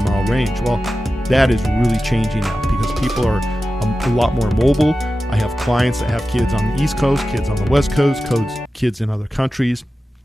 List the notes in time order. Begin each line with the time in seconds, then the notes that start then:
Already playing: F#4 F#5
0.00 closed hi-hat
0.07 F#1 F#3 A4 C#5 A5, kick, closed hi-hat
0.27 A3, closed hi-hat
0.46 C#4 G#5, closed hi-hat
0.66 F#3, closed hi-hat
0.86 A3, clap, closed hi-hat
1.06 F#1 C#4, kick, closed hi-hat
1.25 F#3, closed hi-hat
1.35 F#1, kick
1.45 F#1 A3, kick, cross-stick, closed hi-hat
1.52 closed hi-hat
1.58 closed hi-hat
1.64 D1 D4 F#5, kick, closed hi-hat
1.84 D3, closed hi-hat
1.89 closed hi-hat
1.94 closed hi-hat
1.99 closed hi-hat
2.04 A5, closed hi-hat
2.24 D4, closed hi-hat
2.44 C#6, clap, closed hi-hat
2.63 D1 C#4, kick, closed hi-hat
2.83 D4, snare, closed hi-hat
2.90 snare
2.96 snare
3.03 D6, snare, open hi-hat
3.10 snare
3.16 snare
3.23 F#1 F#3 F#4 A4 A5, kick, closed hi-hat
3.42 C#4, closed hi-hat
3.62 F#4 G#5, closed hi-hat
3.82 F#3, closed hi-hat
4.02 C#4, clap, closed hi-hat
4.21 F#1 F#4, kick, closed hi-hat
4.41 F#3, closed hi-hat
4.51 F#1, kick
4.60 F1 C#4, kick, cross-stick, closed hi-hat
4.68 closed hi-hat
4.74 closed hi-hat
4.80 B1 A4 B4 D5 F#5, kick, closed hi-hat
5.00 B3, closed hi-hat
5.20 A5, closed hi-hat
5.40 A4, closed hi-hat
5.60 clap, closed hi-hat
5.79 B1 D4, kick, closed hi-hat
5.99 A4, closed hi-hat
6.09 B1, kick
6.19 cross-stick, closed hi-hat, open hi-hat
6.25 closed hi-hat
6.32 closed hi-hat
6.38 F#1 F#3 A4 C#5 A5, kick, closed hi-hat
6.58 A3, closed hi-hat
6.78 C#4 G#5, closed hi-hat
6.98 F#3, closed hi-hat
7.17 A3, clap, closed hi-hat
7.37 F#1 C#4, kick, closed hi-hat
7.57 F#3, closed hi-hat
7.67 F#1, kick
7.76 D1 A3, kick, cross-stick, closed hi-hat
7.83 closed hi-hat
7.90 closed hi-hat
7.96 D4 A4 C#5 F#5, closed hi-hat
8.16 D3, closed hi-hat
8.21 closed hi-hat
8.26 closed hi-hat
8.31 closed hi-hat
8.36 A5, closed hi-hat
8.56 D4, closed hi-hat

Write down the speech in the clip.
mile range. Well, that is really changing now because people are a, a lot more mobile. I have clients that have kids on the East Coast, kids on the West Coast, codes, kids in other countries.